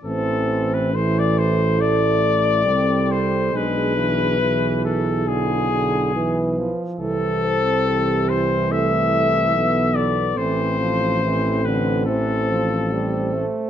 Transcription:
X:1
M:4/4
L:1/16
Q:1/4=70
K:Am
V:1 name="Flugelhorn"
A3 B c d c2 d6 c2 | B6 A2 ^G6- G z | A6 c2 e6 d2 | c6 B2 A6- A z |]
V:2 name="French horn section"
c4 A8 A4 | ^G4 G8 B4 | A2 c2 G4 A8- | A4 A4 c4 c4 |]
V:3 name="Euphonium"
C4 E8 C4 | D4 E8 E2 z2 | C8 A,4 B,4 | C4 C8- C2 z2 |]
V:4 name="Trombone" clef=bass
E,4 E,4 A,4 G,4 | ^G,2 E,2 E,4 D,2 D,2 E,2 F,2 | E,2 z2 E,12 | E,2 F,2 E,2 D,2 E,2 F,2 G,2 A,2 |]
V:5 name="Tuba" clef=bass
A,,,12 C,,4 | B,,,12- B,,,2 z2 | C,,12 B,,,4 | A,,,12- A,,,2 z2 |]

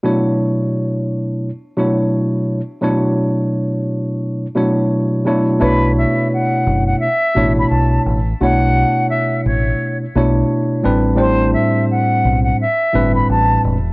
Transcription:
X:1
M:4/4
L:1/16
Q:"Swing 16ths" 1/4=86
K:Bm
V:1 name="Flute"
z16 | z16 | B2 e2 f3 f e3 b a2 z2 | f4 e2 c3 z6 z |
=c2 e2 f3 f e3 b a2 z2 |]
V:2 name="Tine electric piano"
[B,,F,A,DEc]8 z2 [B,,F,A,DEc]4 z2 | [B,,F,A,DEc]8- [B,,F,A,DEc]2 [B,,F,A,DEc]4 [B,,F,A,DEc]2 | [B,,A,DEc]8 z2 [B,,A,DEc]4 z2 | [B,,A,DEc]8- [B,,A,DEc]2 [B,,A,DEc]4 [A,,G,=CDB]2 |
[A,,G,=CD=c]8 z2 [A,,G,CDB]4 z2 |]
V:3 name="Fingered electric bass" clef=bass
z16 | z16 | B,,,3 z3 F,,,2 z2 A,,,2 B,,,2 A,,,2 | B,,,3 z3 A,,,2 z2 B,,,2 z2 A,,,2- |
A,,,3 z3 B,,,2 z2 G,,,2 A,,,2 E,,,2 |]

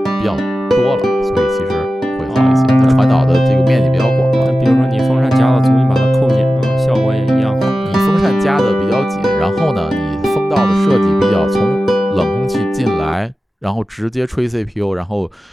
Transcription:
X:1
M:4/4
L:1/8
Q:"Swing 16ths" 1/4=91
K:G
V:1 name="Nylon-string guitar"
[G,DGB] D B G B G D C, | C, C c E c E C E | C, C c E c E C G, | G, D B G B G D G |
G, D B G B G D G |]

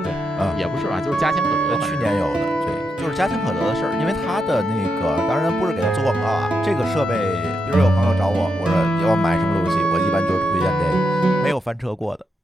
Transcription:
X:1
M:3/4
L:1/8
Q:1/4=63
K:Emix
V:1 name="Bandoneon"
E2 c2 B2 | A6 | G2 e2 d2 | E2 c2 B2 |]
V:2 name="Nylon-string guitar"
(3D, G, E (3G, D G, (3D E G, | (3C, A, E (3A, C A, (3C E A, | (3G,, B, E (3B, G, B, (3F,, A, [A,D] | (3E, G, C (3G, C G, (3D, F, [F,B,] |]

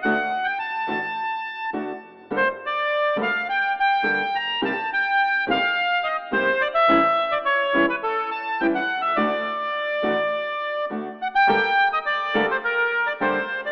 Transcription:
X:1
M:4/4
L:1/16
Q:1/4=105
K:Gm
V:1 name="Bandoneon"
^f3 g a8 z4 | c2 d4 f2 g2 g4 b2 | a2 g4 f4 e2 c2 d =e- | =e3 d ^c3 =B A2 a2 g ^f2 e |
d12 z2 ^f g- | g3 e d3 c B3 d c3 d |]
V:2 name="Bandoneon"
z16 | z16 | z16 | z16 |
z16 | [B,GA]2 z4 [B,GA]2 z4 [B,GA]2 z2 |]
V:3 name="Nylon-string guitar"
[D,A,D^F]2 z4 [D,A,DF]2 z4 [D,A,DF]2 z2 | [D,G,B,DA]2 z4 [D,G,B,DA]2 z4 [D,G,B,DA]2 z2 | [C,G,B,EG]2 z4 [C,G,B,EG]2 z4 [C,G,B,EG]2 z2 | [=E,G,^C=E]2 z4 [E,G,CE]2 z4 [E,G,CE]2 z2 |
[D,A,D^F]2 z4 [D,A,DF]2 z4 [D,A,DF]2 z2 | [D,G,B,DA]2 z4 [D,G,B,DA]2 z4 [D,G,B,DA]2 z2 |]
V:4 name="Double bass" clef=bass
D,,2 z4 A,,,2 z4 D,,2 F,,,2 | G,,,2 z4 D,,2 z4 G,,,2 F,,,2 | G,,,2 z4 G,,,2 z4 G,,,2 z2 | A,,,2 z4 =E,,,2 z4 A,,,2 C,,2 |
D,,2 z4 A,,,2 z4 D,,2 z2 | G,,,2 z4 D,,2 z4 G,,,2 ^C,,2 |]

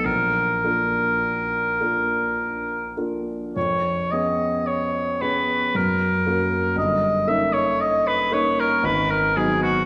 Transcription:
X:1
M:3/4
L:1/16
Q:1/4=55
K:Bbphr
V:1 name="Oboe"
B8- B2 z2 | d2 e2 d2 c2 B4 | e2 _f d e c d B c B A G |]
V:2 name="Grand piano"
B,,,2 [B,=DF]4 [B,DF]4 [B,DF]2 | F,,2 [CDA]4 [CDA]2 G,,2 [B,DG]2 | =G,,,2 [B,DE]4 [B,DE]2 A,,,2 [_G,CE]2 |]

